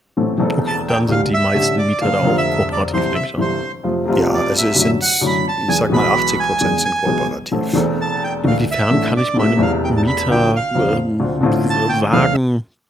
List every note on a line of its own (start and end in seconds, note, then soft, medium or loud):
0.17 0.36 A1 soft
0.17 0.37 A2 soft
0.17 0.36 E3 soft
0.17 0.36 A3 soft
0.17 0.37 C4 soft
0.17 0.37 A4 soft
0.38 1.05 E1 medium
0.38 1.05 E2 medium
0.38 1.04 E3 soft
0.38 1.05 A3 soft
0.38 1.06 C4 soft
0.42 1.07 A4 medium
0.67 0.76 A5 medium
0.89 0.99 G5 medium
1.08 1.28 D2 soft
1.08 1.28 D3 soft
1.08 1.28 G3 soft
1.08 1.28 A3 soft
1.08 1.28 G4 soft
1.08 1.21 F5 medium
1.34 1.75 E5 medium
1.54 1.74 A1 soft
1.54 1.74 A2 soft
1.54 1.74 D3 soft
1.54 1.74 G3 soft
1.54 1.74 A3 soft
1.54 1.74 G4 soft
1.78 1.99 D5 medium
2.01 2.21 A#1 soft
2.01 2.21 A#2 soft
2.01 2.20 D3 soft
2.01 2.20 F3 soft
2.01 2.20 A#3 soft
2.01 2.21 F4 soft
2.01 2.36 F5 medium
2.23 2.90 F1 medium
2.23 2.90 F2 medium
2.23 2.88 D3 soft
2.23 2.89 F3 soft
2.23 2.90 A#3 soft
2.23 2.90 F4 medium
2.38 2.68 E5 medium
2.72 2.82 D5 medium
2.94 3.12 C2 soft
2.94 3.12 C3 soft
2.94 3.12 E3 soft
2.94 3.12 G3 soft
2.94 3.13 E4 soft
2.94 3.14 C5 medium
3.15 3.25 E5 medium
3.38 3.57 G1 soft
3.38 3.57 G2 soft
3.38 3.57 C3 soft
3.38 3.57 E3 soft
3.38 3.57 G3 soft
3.38 3.58 E4 soft
3.38 3.72 C5 medium
3.83 4.03 F2 soft
3.83 4.03 C3 soft
3.83 4.03 F3 soft
3.83 4.03 A3 soft
3.83 4.03 F4 soft
4.07 4.73 C2 medium
4.07 4.73 C3 medium
4.07 4.73 F3 soft
4.07 4.74 A3 soft
4.07 4.74 F4 medium
4.35 4.54 D5 medium
4.58 4.77 E5 medium
4.75 4.95 F#2 soft
4.75 4.95 D3 soft
4.75 4.95 F#3 soft
4.75 4.95 A3 soft
4.75 4.95 E4 soft
4.81 4.90 E5 medium
5.02 5.22 F#5 medium
5.21 5.41 F#2 soft
5.21 5.41 D3 soft
5.21 5.41 F#3 soft
5.21 5.41 A3 soft
5.21 5.41 E4 soft
5.26 5.46 B5 medium
5.49 5.68 A5 medium
5.68 5.88 E2 soft
5.68 5.88 E3 soft
5.68 5.88 G#3 soft
5.68 5.88 B3 soft
5.68 5.88 G#4 soft
5.68 5.79 G#5 medium
5.90 6.57 B1 medium
5.90 6.57 B2 medium
5.90 6.56 E3 soft
5.90 6.57 G#3 soft
5.90 6.57 B3 soft
5.94 6.58 G#4 medium
5.94 6.40 B5 medium
6.40 6.84 G#5 medium
6.61 6.80 E2 soft
6.61 6.80 E3 soft
6.61 6.80 G#3 soft
6.61 6.80 B3 soft
6.61 6.80 G#4 soft
6.85 7.27 G#5 medium
7.06 7.26 B1 soft
7.06 7.26 B2 soft
7.06 7.25 E3 soft
7.06 7.26 G#3 soft
7.06 7.25 B3 soft
7.06 7.26 G#4 soft
7.52 7.71 A1 soft
7.52 7.71 A2 soft
7.52 7.71 E3 soft
7.52 7.71 A3 soft
7.52 7.71 C4 soft
7.52 7.72 A4 soft
7.73 8.41 E1 medium
7.73 8.41 E2 medium
7.73 8.40 E3 soft
7.73 8.40 A3 soft
7.73 8.41 C4 soft
7.73 8.42 A4 medium
8.01 8.23 A5 medium
8.24 8.34 G5 medium
8.44 8.64 D2 soft
8.44 8.64 D3 soft
8.44 8.64 E3 soft
8.44 8.64 A3 soft
8.44 8.64 D4 soft
8.44 8.64 A4 soft
8.44 8.57 F5 medium
8.71 9.12 E5 medium
8.91 9.10 A1 soft
8.91 9.10 A2 soft
8.91 9.10 E3 soft
8.91 9.10 A3 soft
8.91 9.10 D4 soft
8.91 9.10 A4 soft
9.17 9.37 D5 medium
9.37 9.56 A1 soft
9.37 9.56 A2 soft
9.37 9.55 C3 soft
9.37 9.56 A3 soft
9.37 9.56 B3 soft
9.37 9.56 E4 soft
9.37 9.61 E5 medium
9.57 10.25 E1 medium
9.57 10.24 E2 medium
9.57 10.24 C3 medium
9.57 10.24 A3 soft
9.57 10.25 B3 soft
9.61 10.26 E4 medium
9.61 9.72 F5 medium
9.84 9.89 G5 medium
9.97 10.02 A5 medium
10.07 10.28 B5 medium
10.29 10.48 B1 soft
10.29 10.48 B2 soft
10.29 10.48 D3 soft
10.29 10.48 F3 soft
10.29 10.48 B3 soft
10.29 10.48 F4 soft
10.29 10.51 G5 medium
10.56 10.97 F5 medium
10.75 10.94 F1 soft
10.75 10.94 F2 soft
10.75 10.94 D3 soft
10.75 10.94 F3 soft
10.75 10.94 B3 soft
10.75 10.94 F4 soft
11.20 11.39 D2 soft
11.20 11.39 D3 soft
11.20 11.40 A3 soft
11.20 11.40 C4 soft
11.20 11.40 F4 soft
11.41 12.09 A1 medium
11.41 12.08 A2 medium
11.41 12.07 D3 medium
11.41 12.08 A3 medium
11.41 12.09 C4 soft
11.45 12.10 F4 medium
11.70 11.92 A5 medium
11.89 11.99 G5 medium
12.13 12.32 E2 soft
12.13 12.32 E3 soft
12.13 12.32 A3 soft
12.13 12.32 C4 soft
12.13 12.32 A4 soft
12.13 12.34 F5 medium